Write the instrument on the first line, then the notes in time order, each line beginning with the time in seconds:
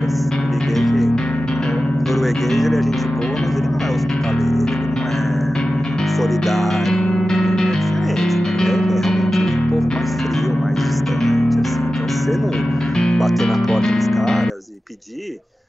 clean electric guitar
Already playing: D#2 C#3
0.31 D#2 C#3
0.60 D#2 C#3
0.75 D#2 A#2
1.18 D#2 C3
1.48 D#2 C3
1.62 D#2 C#3
2.06 D#2 C#3
2.35 D#2 C#3
2.49 D#2 A#2
2.93 D#2 C3
3.21 D#2 C3
3.36 D#2 C#3
3.80 D#2 C#3
4.09 D#2 C#3
4.23 D#2 A#2
4.67 D#2 C3
4.96 D#2 C3
5.11 D#2 C#3
5.55 D#2 C#3
5.84 D#2 C#3
5.98 G#2 D#3
6.42 G#2 F3
6.70 G#2 F3
6.85 G#2 F#3
7.29 G#2 F#3
7.58 G#2 F#3
7.73 G#2 D#3
8.16 G#2 F3
8.44 G#2 F3
8.58 G#2 F#3
9.03 G#2 F#3
9.32 G#2 F#3
9.47 D#2 A#2
9.90 D#2 C3
10.19 D#2 C3
10.33 D#2 C#3
10.76 D#2 C#3
11.06 D#2 C#3
11.21 D#2 A#2
11.64 D#2 C3
11.93 D#2 C3
12.08 D#2 C#3
12.52 D#2 C#3
12.80 D#2 C#3
12.95 A#2 F3
13.39 A#2 G3
13.68 A#2 G3
13.83 A#2 G#3
14.27 A#2 G#3